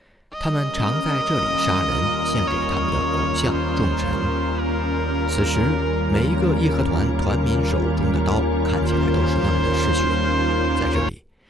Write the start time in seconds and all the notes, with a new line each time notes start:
0.33 D#2 D#3 G3 A#3 D#5
0.54 C#4
0.63 A#4
1.30 F4
2.48 C#5
3.52 C5
4.61 A#4
8.85 C5
10.96 C#5